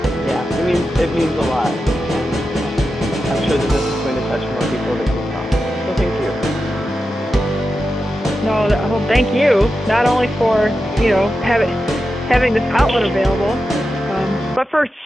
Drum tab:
CC |--------------------------------|x-------x-------x-------x-------|x-------x-------x-------x-------|x-------x-------x-------x-------|
SD |o-o-o-o-o-o-o-o-o-o-o-o-o-oooooo|--------o-------------o-o-------|--------o-------------o-o-------|--------o-------------o-o-------|
T2 |----o---o-----------------o-o---|--------------------------------|--------------------------------|--------------------------------|
FT |o-----o-o---o---o---o-o---o---o-|--------------------------------|--------------------------------|--------------------------------|
BD |o-------o-------o-------o-------|o-----------o---o---o-----------|o-----------o---o---o-----------|o-----------o---o---o-----------|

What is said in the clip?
yeah, it means it means a lot, and and I'm sure that this is going to touch more people that you know. So thank you. No, well, thank you not only for you know having having this outlet available, um, but for